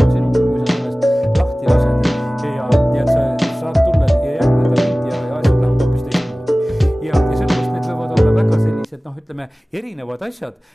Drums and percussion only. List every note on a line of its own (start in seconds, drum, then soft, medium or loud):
0.34 shaker soft
0.66 snare loud
0.66 closed hi-hat medium
1.02 shaker soft
1.35 kick medium
1.35 closed hi-hat medium
1.68 kick medium
1.68 shaker medium
2.04 snare loud
2.04 closed hi-hat soft
2.38 shaker soft
2.72 kick loud
2.72 closed hi-hat medium
3.07 shaker soft
3.39 snare loud
3.39 closed hi-hat medium
3.74 kick medium
3.74 shaker soft
3.94 kick medium
4.08 kick medium
4.08 closed hi-hat medium
4.42 shaker medium
4.76 snare medium
4.76 closed hi-hat medium
5.10 snare soft
5.10 shaker soft
5.44 kick loud
5.44 closed hi-hat medium
5.79 shaker soft
6.11 snare loud
6.11 closed hi-hat medium
6.47 shaker soft
6.80 kick medium
6.80 closed hi-hat medium
7.13 kick medium
7.13 shaker medium
7.49 snare loud
7.49 closed hi-hat soft
7.83 shaker soft
8.17 kick loud
8.17 closed hi-hat medium
8.52 shaker soft